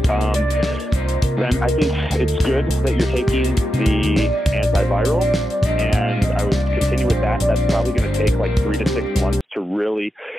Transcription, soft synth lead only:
X:1
M:4/4
L:1/8
Q:"Swing 16ths" 1/4=102
K:Bb
V:1 name="Soft synth lead"
B d2 c B B2 A- | A2 G2 G2 d d | c d2 e f e d2 | c d2 c B2 G2 |]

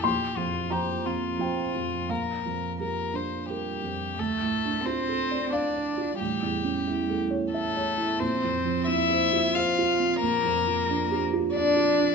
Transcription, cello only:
X:1
M:3/4
L:1/8
Q:1/4=90
K:Dm
V:1 name="Cello" clef=bass
F, F, F, F, F, F, | G, G, G, G, G,2 | A,2 C2 D2 | G,3 z A,2 |
C2 E2 F2 | B,3 z D2 |]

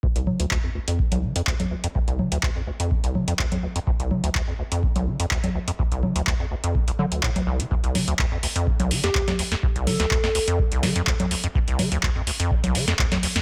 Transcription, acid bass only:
X:1
M:4/4
L:1/16
Q:1/4=125
K:Dm
V:1 name="Acid bass" clef=bass
D,, C,, D, D,, D,, F,, D,, F,, E,, C,, D, F,, D,, F,, D,, F,, | D,, C,, D, D,, D,, F,, D,, F,, E,, C,, D, F,, D,, F,, D,, F,, | D,, C,, D, D,, D,, F,, D,, F,, E,, C,, D, F,, D,, F,, D,, F,, | D,, C,, D, D,, D,, F,, D,, F,, E,, C,, D, D,, A,, D,, C,, D, |
D,, C,, D, D,, D,, F,, D,, F,, E,, C,, D, F,, D,, F,, D,, F,, | D,, C,, D, D,, D,, F,, D,, F,, E,, C,, D, F,, D,, F,, D,, F,, | D,, C,, D, D,, D,, F,, D,, F,, E,, C,, D, F,, D,, F,, D,, F,, |]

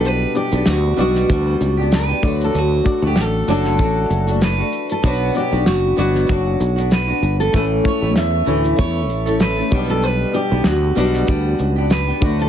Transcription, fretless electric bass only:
X:1
M:4/4
L:1/16
Q:"Swing 16ths" 1/4=96
K:Glyd
V:1 name="Fretless electric bass" clef=bass
B,,,2 z B,,, D,,2 B,,,2 D,,2 C,,4 D,,2 | D,,2 z D,, A,,,2 F,,,2 A,,,2 F,,,4 z2 | B,,,2 z B,,, F,,,2 G,,,2 F,,,2 B,,,4 G,,,2 | A,,,2 z A,,, E,,2 D,,2 E,,2 A,,,4 B,,,2- |
B,,,2 z B,,, D,,2 B,,,2 D,,2 C,,4 D,,2 |]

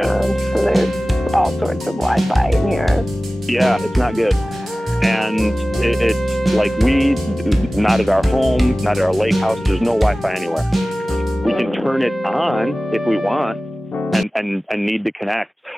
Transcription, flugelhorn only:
X:1
M:4/4
L:1/16
Q:"Swing 16ths" 1/4=84
K:Dm
V:1 name="Flugelhorn"
c12- c2 z2 | z4 B2 A2 G2 B4 c2- | c12- c2 z2 | z4 B2 A2 G4 B4 |
d2 c4 c d6- d z2 |]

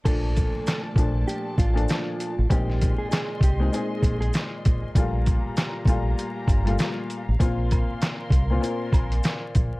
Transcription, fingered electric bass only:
X:1
M:4/4
L:1/16
Q:"Swing 16ths" 1/4=98
K:Bb
V:1 name="Fingered electric bass" clef=bass
B,,,3 z3 B,,,2 z2 A,,,2 z3 A,,, | B,,,3 z3 C,,2 z2 B,,,2 z2 B,,, z | B,,,3 z3 B,,,2 z2 G,,,2 z3 A,,, | B,,,3 z3 C,,2 z2 B,,,2 z2 B,,, z |]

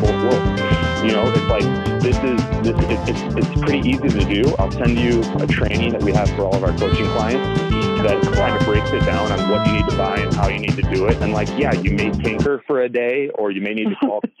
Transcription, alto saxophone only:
X:1
M:4/4
L:1/16
Q:"Swing 16ths" 1/4=116
K:Aphr
V:1 name="Alto saxophone"
G4 c4 A4 G3 z | z16 | z16 | z4 A4 G3 A3 G2 |
c4 c4 e4 A3 z | z16 |]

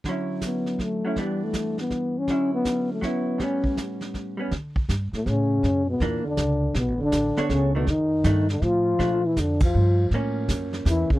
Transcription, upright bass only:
X:1
M:3/4
L:1/8
Q:"Swing" 1/4=161
K:Amix
V:1 name="Upright bass" clef=bass
z6 | z6 | z6 | z6 |
D,2 G,, z A,,2 | F,,2 E,,2 C,,2 | (3B,,, A,,, F,,, A,,, z C,,2 | =F,,2 G,,2 A,,2 |
_B,,2 =F,,2 G,,2 | A,,2 F,,2 E,, z |]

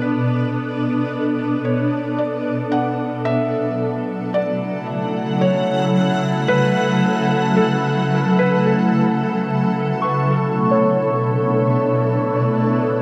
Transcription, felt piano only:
X:1
M:3/4
L:1/16
Q:1/4=55
K:Bdor
V:1 name="Felt piano"
B6 c2 d2 f2 | e4 d4 c4 | B4 A3 B A3 z | z12 |]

